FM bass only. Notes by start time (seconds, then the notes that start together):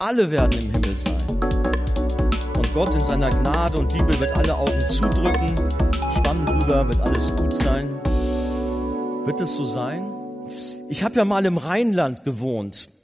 0.38 B1
0.74 B1
1.06 B1
1.28 F#1
1.65 B1
1.96 B1
2.19 B1
2.55 B1
2.86 B1
3.09 F#1
3.45 B1
3.77 C#2
3.99 C#2
4.35 C#2
4.67 C#2
4.90 G#1
5.25 C#2
5.57 C#2
5.79 C#2
6.16 C#2
6.47 C#2
6.70 G#1
7.06 C#2
7.38 C#2
7.60 B1
8.05 B1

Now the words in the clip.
Alle werden im Himmel sein. Und Gott in seiner Gnade und Liebe wird alle Augen zudrücken, Schwamm drüber, wird alles gut sein. Wird es so sein? Ich habe ja mal im Rheinland gewohnt,